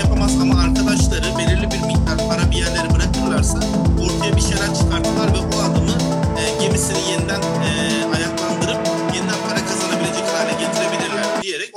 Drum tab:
HH |--o---o---o---o-|-oo---o---o---o-|--o---o---o---o-|-oo---o---o---o-|
SH |xxxxxxxxxxxxxxxx|xxxxxxxxxxxxxxxx|xxxxxxxxxxxxxxxx|xxxxxxxxxxxxxxxx|
T2 |-o-----o-----o--|---o-----o-----o|-----o-----o----|-o-----o-----o--|
BD |o---o---o---o---|o---o---o---o---|o---o---o---o---|o---o---o---o---|

HH |--o---o---o---o-|-oo---o---o---o-|
SH |xxxxxxxxxxxxxxxx|xxxxxxxxxxxxxxxx|
T2 |-o-----o-----o--|---o-----o-----o|
BD |o---o---o---o---|o---o---o---o---|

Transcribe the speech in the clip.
yapamaz ama arkadaşları belirli bir miktar para bir yerlere bırakırlarsa ortaya bir şeyler çıkarttılar ve o adamı e, gemisini yeniden e, ayaklandırıp yeniden para kazanabilecek hale getirebilirler diyerek